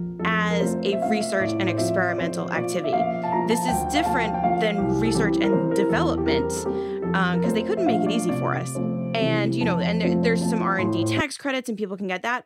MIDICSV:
0, 0, Header, 1, 2, 480
1, 0, Start_track
1, 0, Key_signature, -1, "major"
1, 0, Tempo, 418410
1, 219, Time_signature, 3, 2, 24, 8
1, 1174, Tempo, 389105
1, 2614, Tempo, 372902
1, 8854, Tempo, 419874
1, 10294, Tempo, 452489
1, 11254, Tempo, 414079
1, 11734, Tempo, 400534
1, 12694, Tempo, 374065
1, 13709, End_track
2, 0, Start_track
2, 0, Title_t, "Grand piano"
2, 0, Program_c, 0, 0
2, 223, Note_on_c, 0, 69, 62
2, 231, Note_on_c, 0, 41, 41
2, 416, Control_c, 0, 64, 127
2, 573, Note_off_c, 0, 69, 0
2, 574, Note_on_c, 0, 70, 57
2, 687, Note_off_c, 0, 41, 0
2, 689, Note_on_c, 0, 72, 63
2, 696, Note_off_c, 0, 70, 0
2, 699, Note_on_c, 0, 57, 36
2, 706, Note_on_c, 0, 60, 38
2, 711, Note_on_c, 0, 65, 41
2, 714, Control_c, 0, 64, 0
2, 1055, Note_off_c, 0, 72, 0
2, 1062, Note_on_c, 0, 76, 72
2, 1129, Note_off_c, 0, 57, 0
2, 1133, Note_off_c, 0, 60, 0
2, 1135, Note_off_c, 0, 65, 0
2, 1172, Note_on_c, 0, 77, 60
2, 1175, Note_off_c, 0, 76, 0
2, 1180, Note_on_c, 0, 57, 33
2, 1191, Note_on_c, 0, 60, 33
2, 1196, Note_on_c, 0, 65, 37
2, 1399, Note_on_c, 0, 76, 71
2, 1411, Note_off_c, 0, 77, 0
2, 1598, Note_off_c, 0, 57, 0
2, 1604, Note_off_c, 0, 60, 0
2, 1607, Note_off_c, 0, 65, 0
2, 1635, Note_off_c, 0, 76, 0
2, 1636, Note_on_c, 0, 74, 67
2, 1645, Note_on_c, 0, 45, 45
2, 1843, Control_c, 0, 64, 127
2, 1988, Note_on_c, 0, 72, 63
2, 1990, Note_off_c, 0, 74, 0
2, 2106, Note_off_c, 0, 45, 0
2, 2106, Note_on_c, 0, 76, 74
2, 2112, Note_on_c, 0, 53, 39
2, 2117, Note_off_c, 0, 72, 0
2, 2119, Note_on_c, 0, 60, 36
2, 2126, Note_on_c, 0, 65, 41
2, 2132, Control_c, 0, 64, 0
2, 2488, Note_off_c, 0, 76, 0
2, 2489, Note_on_c, 0, 74, 61
2, 2560, Note_off_c, 0, 53, 0
2, 2564, Note_off_c, 0, 60, 0
2, 2568, Note_off_c, 0, 65, 0
2, 2603, Note_on_c, 0, 72, 67
2, 2610, Note_off_c, 0, 74, 0
2, 2613, Note_on_c, 0, 53, 35
2, 2626, Note_on_c, 0, 60, 35
2, 2627, Note_on_c, 0, 65, 33
2, 3043, Note_off_c, 0, 53, 0
2, 3051, Note_off_c, 0, 60, 0
2, 3051, Note_off_c, 0, 65, 0
2, 3074, Note_on_c, 0, 74, 71
2, 3086, Note_off_c, 0, 72, 0
2, 3087, Note_on_c, 0, 46, 47
2, 3294, Control_c, 0, 64, 127
2, 3443, Note_off_c, 0, 74, 0
2, 3449, Note_on_c, 0, 76, 73
2, 3563, Note_off_c, 0, 46, 0
2, 3564, Note_on_c, 0, 77, 75
2, 3576, Note_on_c, 0, 53, 41
2, 3578, Note_off_c, 0, 76, 0
2, 3581, Note_on_c, 0, 58, 38
2, 3581, Note_on_c, 0, 65, 45
2, 3951, Note_off_c, 0, 77, 0
2, 3958, Note_on_c, 0, 81, 81
2, 4026, Note_off_c, 0, 53, 0
2, 4029, Note_off_c, 0, 58, 0
2, 4029, Note_off_c, 0, 65, 0
2, 4073, Note_on_c, 0, 82, 68
2, 4078, Note_off_c, 0, 81, 0
2, 4084, Note_on_c, 0, 53, 36
2, 4087, Note_on_c, 0, 58, 37
2, 4091, Control_c, 0, 64, 0
2, 4092, Note_on_c, 0, 65, 41
2, 4300, Note_on_c, 0, 81, 81
2, 4306, Note_off_c, 0, 82, 0
2, 4493, Note_off_c, 0, 53, 0
2, 4495, Note_off_c, 0, 58, 0
2, 4498, Note_off_c, 0, 65, 0
2, 4531, Note_off_c, 0, 81, 0
2, 4535, Note_on_c, 0, 79, 81
2, 4545, Note_on_c, 0, 38, 50
2, 4772, Control_c, 0, 64, 127
2, 4890, Note_off_c, 0, 79, 0
2, 4893, Note_on_c, 0, 77, 72
2, 5006, Note_off_c, 0, 38, 0
2, 5016, Note_on_c, 0, 81, 85
2, 5017, Note_off_c, 0, 77, 0
2, 5023, Note_on_c, 0, 58, 41
2, 5026, Note_on_c, 0, 53, 44
2, 5036, Note_on_c, 0, 65, 44
2, 5384, Note_on_c, 0, 79, 69
2, 5390, Note_off_c, 0, 81, 0
2, 5464, Note_off_c, 0, 58, 0
2, 5466, Note_off_c, 0, 53, 0
2, 5471, Note_off_c, 0, 65, 0
2, 5505, Note_on_c, 0, 77, 74
2, 5507, Note_off_c, 0, 79, 0
2, 5512, Note_on_c, 0, 53, 34
2, 5522, Note_on_c, 0, 58, 38
2, 5525, Control_c, 0, 64, 0
2, 5528, Note_on_c, 0, 65, 41
2, 5923, Note_off_c, 0, 53, 0
2, 5928, Note_off_c, 0, 58, 0
2, 5931, Note_off_c, 0, 65, 0
2, 5948, Note_on_c, 0, 67, 72
2, 5960, Note_on_c, 0, 36, 53
2, 5964, Note_off_c, 0, 77, 0
2, 6170, Control_c, 0, 64, 127
2, 6295, Note_on_c, 0, 69, 65
2, 6297, Note_off_c, 0, 67, 0
2, 6409, Note_off_c, 0, 36, 0
2, 6417, Note_on_c, 0, 67, 67
2, 6419, Note_on_c, 0, 52, 43
2, 6421, Note_off_c, 0, 69, 0
2, 6427, Note_on_c, 0, 55, 44
2, 6439, Control_c, 0, 64, 0
2, 6439, Note_on_c, 0, 60, 51
2, 6789, Note_off_c, 0, 67, 0
2, 6792, Note_on_c, 0, 70, 77
2, 6862, Note_off_c, 0, 52, 0
2, 6867, Note_off_c, 0, 55, 0
2, 6874, Note_off_c, 0, 60, 0
2, 6903, Note_on_c, 0, 72, 63
2, 6915, Note_off_c, 0, 70, 0
2, 6921, Note_on_c, 0, 52, 38
2, 6929, Note_on_c, 0, 55, 35
2, 6930, Note_on_c, 0, 60, 39
2, 7146, Note_on_c, 0, 70, 72
2, 7149, Note_off_c, 0, 72, 0
2, 7343, Note_off_c, 0, 52, 0
2, 7347, Note_off_c, 0, 55, 0
2, 7348, Note_off_c, 0, 60, 0
2, 7378, Note_on_c, 0, 69, 69
2, 7382, Note_off_c, 0, 70, 0
2, 7389, Note_on_c, 0, 40, 49
2, 7608, Control_c, 0, 64, 127
2, 7738, Note_off_c, 0, 69, 0
2, 7743, Note_on_c, 0, 67, 64
2, 7854, Note_on_c, 0, 70, 75
2, 7855, Note_off_c, 0, 40, 0
2, 7869, Note_off_c, 0, 67, 0
2, 7873, Note_on_c, 0, 55, 41
2, 7874, Note_on_c, 0, 60, 45
2, 7884, Control_c, 0, 64, 0
2, 8242, Note_off_c, 0, 70, 0
2, 8246, Note_on_c, 0, 69, 56
2, 8325, Note_off_c, 0, 55, 0
2, 8325, Note_off_c, 0, 60, 0
2, 8360, Note_on_c, 0, 67, 68
2, 8371, Note_off_c, 0, 69, 0
2, 8374, Note_on_c, 0, 55, 33
2, 8377, Note_on_c, 0, 60, 39
2, 8806, Note_off_c, 0, 55, 0
2, 8807, Note_off_c, 0, 60, 0
2, 8835, Note_on_c, 0, 69, 72
2, 8847, Note_off_c, 0, 67, 0
2, 8848, Note_on_c, 0, 41, 46
2, 9083, Control_c, 0, 64, 127
2, 9188, Note_off_c, 0, 69, 0
2, 9188, Note_on_c, 0, 70, 62
2, 9303, Note_off_c, 0, 41, 0
2, 9313, Note_on_c, 0, 72, 66
2, 9316, Note_off_c, 0, 70, 0
2, 9322, Note_on_c, 0, 53, 37
2, 9328, Note_on_c, 0, 57, 37
2, 9329, Note_on_c, 0, 60, 41
2, 9330, Control_c, 0, 64, 0
2, 9684, Note_off_c, 0, 72, 0
2, 9691, Note_on_c, 0, 76, 71
2, 9761, Note_off_c, 0, 53, 0
2, 9764, Note_off_c, 0, 57, 0
2, 9765, Note_off_c, 0, 60, 0
2, 9799, Note_on_c, 0, 77, 65
2, 9808, Note_off_c, 0, 76, 0
2, 9808, Note_on_c, 0, 53, 30
2, 9810, Note_on_c, 0, 46, 42
2, 9816, Note_on_c, 0, 57, 34
2, 9821, Note_on_c, 0, 62, 32
2, 10027, Note_on_c, 0, 74, 66
2, 10034, Control_c, 0, 64, 127
2, 10040, Note_off_c, 0, 77, 0
2, 10250, Note_off_c, 0, 53, 0
2, 10253, Note_off_c, 0, 57, 0
2, 10256, Note_off_c, 0, 62, 0
2, 10268, Note_off_c, 0, 74, 0
2, 10281, Note_off_c, 0, 46, 0
2, 10285, Note_on_c, 0, 74, 73
2, 10293, Note_on_c, 0, 48, 41
2, 10309, Control_c, 0, 64, 0
2, 10556, Control_c, 0, 64, 127
2, 10772, Note_off_c, 0, 48, 0
2, 10773, Note_on_c, 0, 72, 43
2, 10781, Note_on_c, 0, 53, 36
2, 10782, Note_off_c, 0, 74, 0
2, 10785, Note_on_c, 0, 57, 35
2, 10789, Note_on_c, 0, 60, 39
2, 11209, Note_off_c, 0, 53, 0
2, 11211, Note_off_c, 0, 57, 0
2, 11213, Note_off_c, 0, 60, 0
2, 11247, Note_off_c, 0, 72, 0
2, 11249, Note_on_c, 0, 48, 45
2, 11252, Note_on_c, 0, 52, 31
2, 11255, Note_on_c, 0, 55, 28
2, 11265, Note_on_c, 0, 60, 29
2, 11270, Control_c, 0, 64, 0
2, 11489, Control_c, 0, 64, 127
2, 11686, Note_off_c, 0, 52, 0
2, 11688, Note_off_c, 0, 55, 0
2, 11693, Note_off_c, 0, 60, 0
2, 11717, Note_off_c, 0, 48, 0
2, 11722, Note_on_c, 0, 41, 52
2, 11724, Note_on_c, 0, 81, 49
2, 11751, Control_c, 0, 64, 0
2, 11967, Note_on_c, 0, 72, 50
2, 11976, Control_c, 0, 64, 127
2, 12120, Note_off_c, 0, 81, 0
2, 12203, Note_off_c, 0, 41, 0
2, 12226, Note_on_c, 0, 53, 42
2, 12229, Note_on_c, 0, 57, 43
2, 12229, Note_on_c, 0, 65, 44
2, 12237, Note_on_c, 0, 60, 51
2, 12366, Note_off_c, 0, 72, 0
2, 12469, Note_on_c, 0, 72, 49
2, 12605, Note_off_c, 0, 65, 0
2, 12648, Note_off_c, 0, 53, 0
2, 12650, Note_off_c, 0, 57, 0
2, 12654, Note_off_c, 0, 60, 0
2, 12682, Note_on_c, 0, 53, 39
2, 12685, Note_on_c, 0, 81, 49
2, 12694, Note_on_c, 0, 57, 40
2, 12698, Note_on_c, 0, 60, 43
2, 12707, Control_c, 0, 64, 0
2, 12842, Note_off_c, 0, 72, 0
2, 12922, Note_on_c, 0, 65, 50
2, 13070, Note_off_c, 0, 81, 0
2, 13113, Note_off_c, 0, 53, 0
2, 13120, Note_off_c, 0, 57, 0
2, 13122, Note_off_c, 0, 60, 0
2, 13161, Note_off_c, 0, 65, 0
2, 13167, Note_on_c, 0, 45, 57
2, 13168, Note_on_c, 0, 84, 51
2, 13385, Control_c, 0, 64, 127
2, 13403, Note_on_c, 0, 72, 49
2, 13548, Note_off_c, 0, 84, 0
2, 13635, Note_off_c, 0, 45, 0
2, 13653, Note_on_c, 0, 53, 44
2, 13654, Note_on_c, 0, 65, 42
2, 13655, Note_on_c, 0, 60, 54
2, 13709, Note_off_c, 0, 53, 0
2, 13709, Note_off_c, 0, 60, 0
2, 13709, Note_off_c, 0, 65, 0
2, 13709, Note_off_c, 0, 72, 0
2, 13709, End_track
0, 0, End_of_file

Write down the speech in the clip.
as a research and experimental activity. This is different than research and development, because um, they couldn't make it easy for us and you know and there, there's some r&d tax credits and people can get that